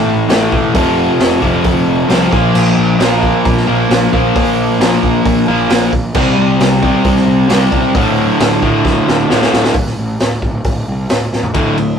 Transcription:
Already playing: overdriven electric guitar A2 E3 A3
0.07 picked electric bass A1
0.28 picked electric bass A1, overdriven electric guitar A2 E3 A3, snare, open hi-hat
0.52 picked electric bass E1, kick
0.74 picked electric bass F1, overdriven electric guitar F2 C3 F3, kick, open hi-hat
1.20 picked electric bass F1, snare, open hi-hat
1.41 picked electric bass F1, overdriven electric guitar F2 C3 F3, kick
1.64 picked electric bass F1, kick, open hi-hat
1.88 picked electric bass F1
2.08 picked electric bass C2, overdriven electric guitar F2 C3 F3, snare, open hi-hat
2.32 picked electric bass A#1, overdriven electric guitar A#2 F3 A#3, kick
2.55 picked electric bass A#1, crash
2.78 picked electric bass A#1
2.98 picked electric bass A#1, overdriven electric guitar A#2 F3 A#3, snare, open hi-hat
3.23 kick
3.45 picked electric bass A#1, kick, open hi-hat
3.57 snare
3.67 picked electric bass A#1, overdriven electric guitar A#2 F3 A#3
3.90 picked electric bass A#1, snare, open hi-hat
4.13 picked electric bass A#1, overdriven electric guitar A#2 F3 A#3, kick
4.36 picked electric bass A#1, kick, open hi-hat
4.79 picked electric bass A#1, overdriven electric guitar A#2 F3 A#3, snare, open hi-hat
5.03 picked electric bass A#1, kick
5.25 picked electric bass A#1, kick, open hi-hat
5.48 picked electric bass A#1, overdriven electric guitar A#2 F3 A#3
5.70 picked electric bass A#1, snare, open hi-hat
5.92 picked electric bass A#1, kick
6.14 picked electric bass C2, overdriven electric guitar C3 G3 C4, kick, crash
6.38 picked electric bass C2
6.60 picked electric bass C2, snare, open hi-hat
6.83 overdriven electric guitar C3 G3 C4, kick
7.04 picked electric bass C2, kick, open hi-hat
7.16 snare
7.26 picked electric bass C2
7.49 picked electric bass C2, overdriven electric guitar C3 G3 C4, snare, open hi-hat
7.72 picked electric bass C2, kick
7.95 picked electric bass D1, overdriven electric guitar D2 A2 D3, kick, open hi-hat
8.40 picked electric bass D1, snare, open hi-hat
8.61 picked electric bass D1, overdriven electric guitar D2 A2 D3, kick
8.84 picked electric bass D1, kick, snare
9.07 picked electric bass D1, snare
9.29 picked electric bass D1, overdriven electric guitar D2 A2 D3, snare
9.42 snare
9.53 picked electric bass D1, snare
9.64 snare
9.74 picked electric bass D1, kick, open hi-hat
9.87 snare
9.97 picked electric bass A1
10.20 picked electric bass D1, snare, open hi-hat
10.42 picked electric bass D1, kick
10.64 picked electric bass D1, kick, open hi-hat
10.88 picked electric bass C2
11.09 picked electric bass D1, snare, open hi-hat
11.33 picked electric bass D1, snare
11.43 floor tom
11.54 picked electric bass D1, overdriven electric guitar D2 A2 D3, kick, ride
11.78 picked electric bass D1, overdriven electric guitar D2 A2, ride

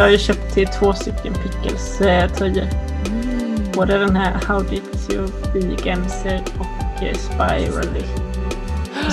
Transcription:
Already playing: grand piano D5
0.00 sub bass A1, analog synth pad G3 C4 D4 B5
0.16 closed hi-hat
0.33 snare, closed hi-hat
0.50 closed hi-hat
0.58 closed hi-hat
0.65 sub bass G1, grand piano F#5, closed hi-hat
0.82 grand piano E5, kick, closed hi-hat
0.92 closed hi-hat
1.01 snare, closed hi-hat
1.10 kick
1.17 grand piano D5, closed hi-hat
1.34 sub bass A1, grand piano C5, kick, closed hi-hat
1.52 closed hi-hat
1.68 grand piano B4, snare, closed hi-hat
1.86 sub bass E1, closed hi-hat
1.95 closed hi-hat
2.02 sub bass D2, grand piano B4, closed hi-hat
2.19 grand piano D5, kick, closed hi-hat
2.29 closed hi-hat
2.36 grand piano G5, snare, closed hi-hat
2.46 kick
2.54 closed hi-hat
2.71 kick, closed hi-hat
2.88 closed hi-hat
3.05 sub bass G1, snare, closed hi-hat
3.22 sub bass E1, closed hi-hat
3.31 closed hi-hat
3.40 closed hi-hat
3.57 kick, closed hi-hat
3.65 closed hi-hat
3.73 snare, closed hi-hat
3.82 kick
3.91 closed hi-hat
4.08 sub bass A1, kick, closed hi-hat
4.25 closed hi-hat
4.42 snare, closed hi-hat
4.59 closed hi-hat
4.68 closed hi-hat
4.76 closed hi-hat
4.85 closed hi-hat
4.93 kick, closed hi-hat
5.02 closed hi-hat
5.10 sub bass E1, snare, closed hi-hat
5.19 kick
5.27 sub bass G1, closed hi-hat
5.43 sub bass G1, analog synth pad F#3 B3 A4, grand piano D5, kick, closed hi-hat
5.61 closed hi-hat
5.78 snare, closed hi-hat
5.95 closed hi-hat
6.04 closed hi-hat
6.11 sub bass D1, grand piano F#5, closed hi-hat
6.28 grand piano G5, kick, closed hi-hat
6.38 closed hi-hat
6.46 snare, closed hi-hat
6.55 kick
6.62 grand piano A5, closed hi-hat
6.79 sub bass G1, grand piano G5, kick, closed hi-hat
6.96 grand piano G5, closed hi-hat
7.14 snare, closed hi-hat
7.30 sub bass D2, grand piano F#5, closed hi-hat
7.40 closed hi-hat
7.47 sub bass B1, grand piano D5, closed hi-hat
7.66 kick, closed hi-hat
7.74 closed hi-hat
7.81 grand piano D5, snare, closed hi-hat
7.91 kick
8.00 closed hi-hat
8.17 kick, closed hi-hat
8.34 closed hi-hat
8.51 sub bass D1, snare, closed hi-hat
8.68 sub bass D2, closed hi-hat
8.77 closed hi-hat
8.85 closed hi-hat
9.02 kick, closed hi-hat

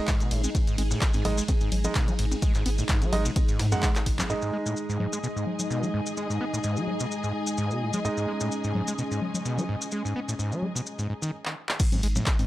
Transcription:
Already playing: string machine G#3 D#4 G#4
0.07 acid bass G#2, kick, snare, clap, closed hi-hat, open hi-hat, ride, maracas
0.20 acid bass B2, closed hi-hat, maracas
0.31 sub bass G#1, acid bass A2, closed hi-hat, open hi-hat, ride
0.44 acid bass G#3, closed hi-hat, high conga, maracas
0.55 acid bass G#2, kick, closed hi-hat, ride, maracas
0.67 acid bass G#2, closed hi-hat, maracas
0.78 sub bass G#1, acid bass G#3, closed hi-hat, open hi-hat, ride, high conga
0.91 acid bass A2, snare, maracas
1.01 kick, snare, clap, closed hi-hat, ride, maracas
1.13 acid bass G#2, open hi-hat, high conga, maracas
1.25 sub bass G#1, acid bass G#2, grand piano G#3 D#4 D#5, open hi-hat, ride, low conga
1.38 acid bass G#3, snare, closed hi-hat, maracas
1.48 acid bass B2, kick, closed hi-hat, ride, high conga, maracas
1.61 acid bass G#2, closed hi-hat, maracas
1.72 sub bass G#1, closed hi-hat, open hi-hat, ride, low conga
1.84 grand piano G#3 D#4 D#5, closed hi-hat, high conga, low conga, maracas
1.95 acid bass B2, kick, snare, clap, closed hi-hat, ride, maracas
2.08 acid bass F#3, closed hi-hat, low conga, maracas
2.19 sub bass G#1, acid bass G#2, closed hi-hat, open hi-hat, ride
2.31 snare, closed hi-hat, high conga, maracas
2.42 acid bass G#3, kick, closed hi-hat, ride, maracas
2.55 acid bass G#2, snare, clap, closed hi-hat, maracas
2.66 sub bass G#1, acid bass B3, closed hi-hat, open hi-hat, ride, high conga
2.78 acid bass A2, closed hi-hat, maracas
2.89 acid bass G#2, kick, snare, clap, closed hi-hat, ride, maracas
3.02 acid bass F#3, closed hi-hat, high conga, maracas
3.13 sub bass G#1, acid bass G#3, grand piano G#3 D#4 D#5, closed hi-hat, open hi-hat, ride, low conga
3.25 acid bass B2, snare, closed hi-hat, maracas
3.36 kick, closed hi-hat, ride, high conga, maracas
3.48 acid bass G#2, closed hi-hat, maracas
3.59 sub bass G#2, acid bass A2, snare, closed hi-hat, open hi-hat, ride
3.72 acid bass F#2, grand piano G#3 D#4 F#5, snare, closed hi-hat, high conga, maracas
3.83 acid bass A2, kick, snare, clap, closed hi-hat, open hi-hat, ride, maracas
3.96 clap, closed hi-hat, maracas
4.06 sub bass G#1, kick, closed hi-hat, open hi-hat, ride
4.19 acid bass F#2, clap, closed hi-hat, high conga, low conga, maracas
4.30 acid bass G#2, string machine G#3 D#4 D#5, grand piano G#3 D#4 D#5, string section G#4, maracas
4.42 acid bass G#2, maracas
4.53 acid bass G#3
4.66 acid bass A2, maracas
4.77 maracas
4.87 acid bass G#2, string section G#5, maracas
4.92 string section D#5
5.00 acid bass G#2, low conga
5.13 acid bass G#3, maracas
5.24 acid bass B2, maracas
5.36 acid bass G#2, maracas
5.47 low conga
5.59 low conga, maracas
5.70 acid bass B2, maracas
5.83 acid bass F#3, low conga, maracas
5.94 acid bass G#2
6.06 maracas
6.17 acid bass G#3, maracas
6.30 acid bass G#2, maracas
6.41 acid bass B3
6.53 acid bass A2, maracas
6.63 acid bass G#2, maracas
6.77 acid bass F#3, maracas
6.88 acid bass G#3, low conga
7.00 acid bass B2, maracas
7.12 maracas
7.24 acid bass G#2, maracas
7.47 maracas
7.58 acid bass G#2, maracas
7.71 acid bass B2, maracas
7.81 acid bass A2
7.93 acid bass G#3, low conga, maracas
8.05 acid bass G#2, grand piano G#3 D#4 D#5, string machine C#4, maracas
8.17 acid bass G#2, maracas
8.28 acid bass G#3
8.40 acid bass A2, maracas
8.52 maracas
8.64 acid bass G#2, maracas
8.75 acid bass G#2, low conga
8.88 acid bass G#3, maracas
8.98 acid bass B2, maracas
9.11 acid bass G#2, maracas
9.22 low conga
9.35 low conga, maracas
9.45 acid bass B2, maracas
9.58 acid bass F#3, low conga, maracas
9.69 acid bass G#2
9.82 maracas
9.91 acid bass G#3, maracas
10.05 acid bass G#2, maracas
10.16 acid bass B3
10.28 acid bass A2, maracas
10.39 acid bass G#2, maracas
10.52 acid bass F#3, maracas
10.63 acid bass G#3, low conga
10.75 acid bass B2, maracas
10.86 maracas
10.99 acid bass G#2, maracas
11.10 acid bass G#2
11.22 acid bass D#3, maracas
11.45 clap
11.69 clap
11.80 acid bass G#2, string machine G#3 D#4 D#5, kick, closed hi-hat, crash, maracas
11.92 acid bass G#2, closed hi-hat, high conga, low conga, maracas
12.03 sub bass G#1, acid bass G#3, closed hi-hat, open hi-hat
12.16 acid bass A2, snare, high conga, low conga, maracas
12.26 kick, snare, clap, closed hi-hat, maracas
12.39 acid bass G#2, open hi-hat, high conga, maracas

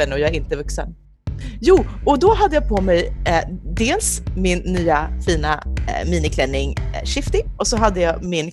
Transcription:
0.02 analog synth bass A#1
0.27 kick
0.40 analog synth bass F1
0.65 analog synth bass G1
1.27 analog synth bass G1, kick
1.65 analog synth bass G1
1.77 finger snap, kick
2.02 analog synth bass A1
2.27 kick
2.52 analog synth bass G1
2.77 analog synth bass G2, finger snap, kick
3.02 analog synth bass G1
3.15 analog synth bass F#1
3.27 analog synth bass G1, kick
3.65 analog synth bass G1
3.77 finger snap, kick
4.02 analog synth bass A#1
4.27 kick
4.40 analog synth bass G1
4.65 analog synth bass A1
4.77 analog synth bass G1, finger snap, kick
5.02 analog synth bass B1
5.27 analog synth bass C2, kick
5.65 analog synth bass C2
5.77 finger snap, kick
6.02 analog synth bass D2
6.27 kick
6.52 analog synth bass C2
6.77 analog synth bass C3, finger snap, kick
7.02 analog synth bass C2
7.15 analog synth bass E1
7.27 analog synth bass F1, kick
7.65 analog synth bass F1
7.77 finger snap, kick
8.02 analog synth bass A#1

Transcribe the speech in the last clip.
än och jag är inte vuxen. Jo, och då hade jag på mig eh, dels min nya fina eh, miniklänning eh, Shifty och så hade jag min